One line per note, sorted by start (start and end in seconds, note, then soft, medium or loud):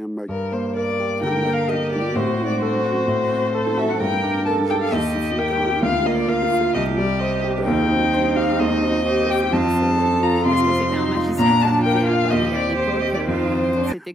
0.29 1.20 G2 soft
0.29 0.54 A#4 soft
0.52 0.90 A#3 soft
0.52 0.75 C5 soft
0.76 1.14 A#4 soft
0.76 1.22 D5 soft
1.00 1.37 G4 soft
1.22 1.60 D3 soft
1.22 1.71 A#4 soft
1.22 1.55 G5 soft
1.45 1.83 A#3 soft
1.53 1.71 F5 soft
1.69 2.17 G4 soft
1.69 2.06 A#4 soft
1.69 1.92 D#5 soft
1.92 2.15 G4 soft
1.92 2.17 D5 soft
2.15 3.06 A2 soft
2.15 3.54 F#4 soft
2.15 2.46 C5 soft
2.39 2.76 C4 soft
2.47 2.61 D5 soft
2.62 2.99 A4 soft
2.62 3.80 C5 medium
2.85 3.22 F#4 soft
3.08 3.97 A2 soft
3.31 3.68 C4 soft
3.54 3.91 A4 soft
3.54 4.01 A4 soft
3.77 4.00 F#4 soft
3.77 3.91 E5 soft
3.90 4.00 F#5 soft
4.00 4.89 G2 soft
4.00 4.46 A#4 soft
4.00 4.45 G5 medium
4.23 4.60 D4 soft
4.46 4.94 A4 soft
4.46 4.83 A#4 soft
4.46 4.54 A5 medium
4.69 4.92 G4 soft
4.69 4.74 G5 soft
4.82 4.95 F5 medium
4.92 5.80 D#2 soft
4.92 5.83 G4 soft
4.92 5.40 D#5 medium
5.15 5.51 D#4 soft
5.38 5.74 A#4 soft
5.38 5.83 G5 medium
5.60 5.83 G4 soft
5.82 6.71 D2 soft
5.82 6.76 F4 soft
5.82 6.08 F5 medium
6.05 6.42 A#3 soft
6.05 6.17 D#5 soft
6.17 6.30 D5 medium
6.28 6.65 A#4 soft
6.28 6.74 F5 medium
6.52 6.75 F4 soft
6.74 7.64 C2 soft
6.74 7.67 G4 soft
6.74 6.82 D#5 medium
6.97 7.34 G3 soft
6.97 7.21 D5 medium
7.19 7.57 C5 soft
7.19 7.43 D#5 medium
7.44 7.67 G4 soft
7.66 8.57 D#2 soft
7.66 9.03 D#4 medium
7.66 8.38 G5 medium
7.90 8.27 C4 soft
8.13 8.50 C5 soft
8.36 8.74 G4 soft
8.36 8.61 F5 medium
8.60 9.50 D#2 soft
8.60 9.32 D#5 medium
8.83 9.20 C4 soft
9.05 9.51 G4 soft
9.05 9.43 C5 soft
9.29 9.53 G4 soft
9.29 9.54 G5 medium
9.52 10.43 F2 medium
9.52 9.97 F4 medium
9.52 10.24 A5 medium
9.76 10.13 C4 soft
9.98 10.44 A4 medium
9.98 10.36 C5 soft
10.22 10.60 F4 soft
10.22 10.46 A#5 medium
10.45 10.83 C3 soft
10.45 10.90 F4 medium
10.45 11.14 C6 medium
10.69 11.06 C4 soft
10.91 11.37 D#4 soft
10.91 11.29 C5 soft
11.15 11.39 F4 soft
11.38 12.29 A#2 soft
11.38 11.84 D4 soft
11.38 11.63 A#5 medium
11.62 12.00 D4 soft
11.62 11.83 A5 medium
11.84 12.34 F4 soft
11.84 12.23 A#4 soft
11.84 12.07 G5 medium
12.07 12.32 F4 soft
12.07 12.32 F5 medium
12.31 13.24 D#2 soft
12.31 13.28 G4 medium
12.31 12.54 D#5 medium
12.54 12.93 C4 soft
12.54 12.76 D5 medium
12.77 13.01 C5 medium
12.77 13.18 C5 soft
13.01 13.28 G4 soft
13.01 13.07 D#5 soft
13.14 13.19 D5 soft
13.26 13.93 F2 soft
13.26 13.71 F4 soft
13.26 13.93 C5 medium
13.53 13.91 C4 soft
13.77 13.93 D4 soft
13.77 13.93 C5 soft